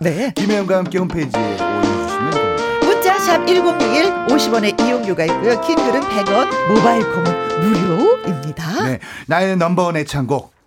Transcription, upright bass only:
1.34 A#1
1.59 F2
1.83 D2
2.20 F2
2.33 F2
2.57 A#2
3.06 A#1
3.19 A1
3.31 A#1
3.68 C2
4.05 A#1
4.17 A#1
4.30 D2
4.54 A1
4.79 A#1
5.04 B1
5.28 C2
5.53 G2
5.78 E2
6.15 G2
6.27 G1
6.52 C3
7.01 C2
7.25 F1
7.62 G1
7.99 F1
8.11 F1
8.24 A1
8.49 F1
8.73 D#1
8.97 E1

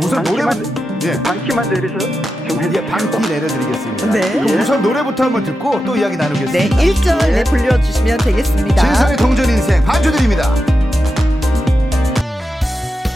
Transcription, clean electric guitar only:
Already playing: D#4
0.76 D4
1.26 D4
2.00 D4
2.75 D#4
3.74 D#4
6.71 G4
7.70 D#4
8.70 D4
9.19 D4
9.94 D4
10.68 D#4
11.67 C4

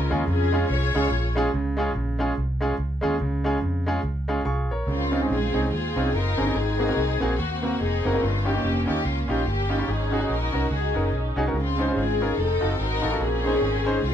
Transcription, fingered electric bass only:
0.11 D#2
0.28 F2
0.70 C2
0.95 C#2
1.11 A#1
1.54 C#2
1.95 A#1
2.38 C2
2.78 C#2
3.04 D#2
3.21 C#2
3.62 F2
4.03 C#2
4.45 C2
4.70 A#1
4.87 C#2
5.30 A#1
5.54 C2
5.71 D#2
5.96 C2
6.13 F#1
6.38 G1
6.55 G#1
6.97 C2
7.21 A#1
7.38 D#2
7.81 F1
8.05 F#1
8.22 G1
8.63 F1
8.89 D#2
9.05 C#2
9.29 A#1
9.46 G1
9.88 G#1
10.29 A#1
10.54 C2
10.71 C#2
10.95 F#1
11.12 B1
11.36 C2
11.53 C#2
11.96 G#1
12.37 F1
12.62 F#1
12.79 G#1
13.03 A1
13.20 A#1
13.62 G#1
14.03 C2

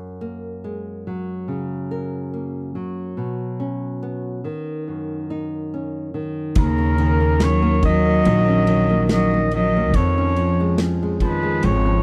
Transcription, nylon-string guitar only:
Already playing: F#2 G#3 C#4
0.21 A#3
0.64 G#3
1.07 F#3
1.48 C#3
1.91 A#4
2.34 A#3
2.75 F#3
3.17 B2
3.60 C#4
4.03 B3
4.44 D#3
4.88 F#2
5.30 D#4
5.74 C#4
6.14 D#3
6.57 D#2
6.78 C#4
6.99 D#3
7.21 A#3
7.43 C#4
7.62 A#3
7.83 D#3
8.05 A#3
8.25 D#2
8.48 C#4
8.68 D#3
8.90 A#3
9.12 C#4
9.34 A#3
9.54 D#3
9.77 A#3
9.96 F2
10.18 C#4
10.38 F3
10.60 G#3
10.81 C#4
11.03 G#3
11.22 F3
11.43 G#3
11.63 F2
11.86 C#4

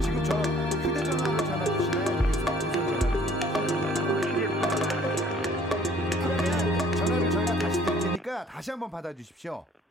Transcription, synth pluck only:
0.04 F4
0.17 F4
0.31 G4
0.44 F4
0.58 F5
0.71 G4
0.85 F4
0.98 F4
1.12 F4
1.25 G4
1.39 F4
1.53 F5
1.66 G#4
1.80 F4
1.93 F4
2.06 F4
2.20 G4
2.33 F4
2.47 F5
2.61 G#4
2.74 F4
2.88 F4
3.01 F4
3.15 G4
3.28 F4
3.42 F5
3.55 G#4
3.69 F4
3.82 F4
3.96 F4
4.09 G4
4.23 F4
4.36 F4
4.50 F4
4.63 F5
4.77 G#4
4.90 C5
5.04 C5
5.17 F4
5.31 G4
5.44 F4
5.58 F5
5.71 G#4
5.85 F4
5.98 F4
6.12 F4
6.25 G4
6.39 F4
6.53 F5
6.66 G#4
6.79 F4
6.93 F4
7.06 F4
7.20 G4
7.33 F4
7.47 F5
7.60 G#4
7.74 F4
7.88 F4
8.01 F4

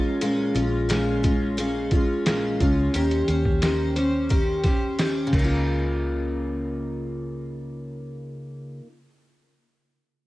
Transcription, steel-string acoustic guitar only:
Already playing: G#3 C#4 F4
0.21 A#2 G#3 C#4 F4
0.55 G#3 C#4 F4
0.89 A#2 G#3 C#4 F4
1.23 G#3 C#4 F4
1.57 A#2 G#3 C#4 F4
1.92 G#3 C#4 F4
2.26 A#2 G#3 C#4 F4
2.60 G#3 C#4 F4
2.94 D#3 C#4 G4 C5
3.28 C#4 G4 C5
3.62 D#3 C#4 G4 C5
3.96 C#4 G4 C5
4.29 D#3 C#4 G4 C5
4.64 C#4 G4 C5
4.98 D#3 C#4 G4 C5
5.27 C#3
5.33 A#3
5.39 D#4
5.44 F4

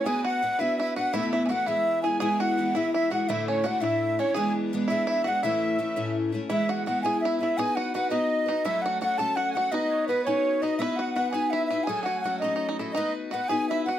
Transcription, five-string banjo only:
0.06 G#4
0.25 F#4
0.59 E4
0.80 E4
0.96 F#4
1.14 E4
1.33 E4
1.46 F#4 G#4
1.66 E4
2.04 G#4
2.20 G#4
2.40 F#4
2.75 E4
2.94 E4
3.11 F#4
3.30 E4
3.48 C#4
3.64 F#4
3.84 E4
4.19 C#4
4.34 G#4
4.88 E4
5.07 E4
5.24 F#4
5.43 E4
6.50 E4
6.69 F#4
6.87 F#4
7.06 G#4
7.25 E4
7.43 E4
7.59 G#4
7.77 F#4
7.95 F#4
8.11 D#4
8.48 D#4
8.65 E4
8.86 F#4
9.02 F#4
9.19 A4
9.37 F#4
9.57 F#4
9.74 D#4
10.09 B3
10.27 C#4
10.63 D#4
10.82 E4
10.99 F#4
11.16 F#4
11.33 G#4
11.53 E4
11.70 E4
11.87 G#4
12.03 F#4 G#4
12.26 F#4
12.42 D#4
12.56 D#4
12.69 D#4
12.79 E4
12.95 D#4
13.31 F#4
13.49 G#4
13.71 E4
13.89 F#4

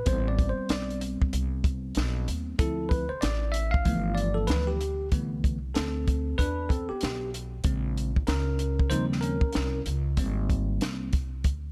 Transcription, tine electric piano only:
0.06 G3 B3 C4 C5
0.28 D5
0.49 C5
0.70 D5
2.59 F3 C4 E4 A4
2.89 B4
3.09 C5
3.21 D5
3.52 E5
3.71 F5
3.85 E3 F3 A3 B3
4.15 D5
4.34 A4
4.47 B4
4.67 G4
5.12 D3 E3 A3 B3
5.75 C4 A4
6.38 D4 B4
6.69 C4 A4
6.89 B3 G4
7.64 C#3 G#3 C4
8.27 C#4 A#4
8.90 C#3 F3 G3 C4 D#4 C5
9.21 C#4 A#4
10.17 G3 A#3 C4

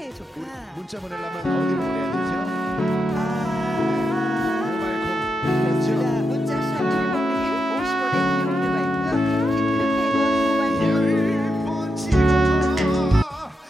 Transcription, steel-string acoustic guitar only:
1.44 D3 F#3 A3 C#4 F#4
1.76 A3 C#4 F#4
2.10 F#3 A3 C#4 F#4
2.77 D3 F#3 A3 F#4
3.78 C#3 E3 A3 E4 F#4
4.44 A3 E4 F#4
5.43 C#3 E3 A3 E4
5.48 F#4
6.77 D3 F#3 A3 C#4 F#4
7.11 A3 C#4 F#4
8.12 D3 F#3 A3 C#4 F#4
9.12 A2 E3 A3 C#4 E4 A4
9.79 A3 C#4 E4 A4
10.12 A3 C#4 E4 A4
10.77 A2 E3 A3 C#4
10.81 E4 A4
12.12 D3 F#3 A3 C#4 F#4
12.61 A3 C#4 F#4
12.78 D3 F#3 A3 C#4 F#4
13.11 F#3 A3 C#4 F#4

